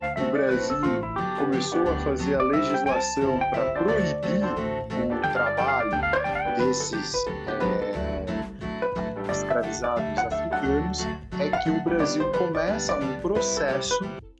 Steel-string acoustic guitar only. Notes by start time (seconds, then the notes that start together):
0.17 D3 A3 C4 F#4 A4
0.51 D3 A3 C4 F#4 A4
0.83 D3 A3 C4 F#4 A4
1.18 D3 F#3 B3 D4 G4
1.52 D3 F#3 B3 D4 G4
1.86 D3 F#3 B3 D4 G4
2.19 D3 F#3 B3 D4 G4
2.53 C3 G3 C4 E4 G4
2.87 C3 G3 C4 E4 G4
3.21 C3 G3 C4 E4 G4
3.54 C3 G3 C4 E4 G4
3.88 D3 A3 C4 F#4 A4
4.22 D3 A3 C4 F#4 A4
4.56 D3 A3 C4 F#4 A4
4.90 D3 A3 C4 F#4 A4
5.24 G3 B3 D4 A4
5.57 G3 B3 D4 A4
5.91 G3 B3 D4 A4
6.25 G3 B3 D4 A4
6.58 D3 F#3 B3 D4 G4
6.92 D3 F#3 B3 D4 G4
7.26 D3 F#3 B3 D4 G4
7.60 D3 F#3 B3 D4 G4
7.94 D3 F#3 A3 E4 F#4
8.27 D3 F#3 A3 E4 F#4
8.61 D3 F#3 A3 E4 F#4
8.95 D3 F#3 A3 E4 F#4
9.29 G3 A3 D4 A4
9.63 G3 A3 D4 A4
9.96 G3 A3 D4 A4
10.30 G3 A3 D4 A4
10.64 D3 F#3 A3 D4 F#4
10.98 D3 F#3 A3 D4 F#4
11.32 D3 F#3 A3 D4 F#4
11.65 D3 F#3 A3 D4 F#4
11.99 D3 G3 B3 D4 G4
12.33 D3 G3 B3 D4 G4
12.67 D3 G3 B3 D4 G4
13.00 D3 G3 B3 D4 G4
13.35 C3 G3 B3 E4 G4
13.68 C3 G3 B3 E4 G4
14.02 C3 G3 B3 E4 G4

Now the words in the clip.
o Brasil começou a fazer a legislação para proibir o trabalho desses é, escravizados africanos, é que o Brasil começa um processo